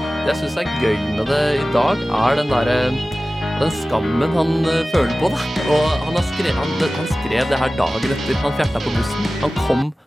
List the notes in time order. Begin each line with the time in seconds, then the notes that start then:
Already playing: D#2 D#5
0.03 D#3 G3 A#3
0.34 D#3 G3
0.65 D#2 D#3 G3 A#3 D#5
0.96 D#3 G3
1.25 A#1 D#3 G3 G4
1.57 D#3 G3 A#3
1.88 D#3 G3 A#4
2.18 D#3 G3 G#4
2.49 G#1 G#2 D#3 G#3
2.81 G#2 D#3
3.11 G#1 G#2 D#3
3.41 G#2 D#3 G#3
3.71 D#2 G#2 D#3
3.77 G4
4.03 G#2 D#3 G#3
4.34 G#2 D#3
4.64 G#2 D#3 D#5
4.94 B1 B2 D#3 F#3, kick, open hi-hat
5.10 muted distorted electric guitar stroke
5.26 B2 D#3
5.40 F#3 B3 D#4 B4
5.56 B1 B2 D#3 F#3 D#5, muted distorted electric guitar stroke, snare, open hi-hat
5.71 F#3 B3 D#4 B4
5.87 B2 D#3, kick
6.02 snare
6.17 F#2 B2 D#3 F#4, muted distorted electric guitar stroke, kick, open hi-hat
6.33 F#3 B3 D#4 B4
6.48 B2 D#3 F#3 A#4, kick
6.63 F#3 B3 D#4 B4
6.80 B2 D#3 B4, snare, open hi-hat
6.95 muted distorted electric guitar stroke
7.10 C#2 C#3 G#3 B3 C#5, kick
7.41 C#3 G#3 B3, open hi-hat
7.57 muted distorted electric guitar stroke
7.72 C#3 G#3
7.87 G#3 C#4 E4 G#4
8.02 C#2 C#3 G#3, muted distorted electric guitar stroke, snare, open hi-hat
8.19 G#3 C#4 E4 G#4
8.33 C#3 G#3 B3, kick
8.64 G#1 C#3 G#3, muted distorted electric guitar stroke, kick, open hi-hat
8.80 G#3 C#4 E4 G#4
8.95 C#3 G#3 B3, kick
9.10 G#3 C#4 E4 G#4
9.25 C#3 G#3, snare, open hi-hat
9.41 muted distorted electric guitar stroke
9.56 D#2 D#3 G3 A#3 G4, kick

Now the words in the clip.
Det jeg syns er gøy med det i dag, er den derre den skammen han uh, føler på. da. Og han, skrev, han, han, skrev det her dagen etter han fjerta på bussen. Han kom